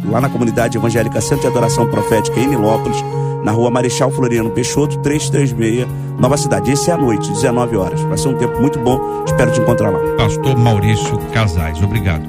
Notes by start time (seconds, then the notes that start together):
0.03 C#3 C#4
0.80 C#4
0.99 C#3
1.20 A#4
1.38 F#3
1.58 C#3
1.76 C#3
1.96 A#3
2.16 A#3
2.34 A#3 G#4
2.54 C#4
3.11 C#3 A#4
3.88 C#4
4.08 C#3
4.45 F#3
4.65 C#3
4.83 C#3
5.03 A#3
5.22 C#3
5.41 A#3
5.61 F#4
5.80 C#4
6.18 D#3 G#4
6.95 D#4
7.15 D#3
7.35 A#4
7.53 G#3
7.72 D#3 A#4
7.91 D#3
8.10 A#3
8.29 A#3
8.48 A#3
8.68 D#4
8.88 G#4
9.26 D#3 C5
9.84 A#4
10.02 D#4
10.22 D#3
10.42 G#4
10.60 G#3
10.79 D#3
10.98 D#3
11.17 A#3
11.36 A#3
11.56 A#3
11.76 D#4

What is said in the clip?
lá na comunidade evangélica Centro de Adoração Profética em Nilópolis, na rua Marechal Floriano Peixoto, 336, Nova Cidade. Esse é à noite, 19 horas. Vai ser um tempo muito bom, espero te encontrar lá. Pastor Maurício Casais, obrigado.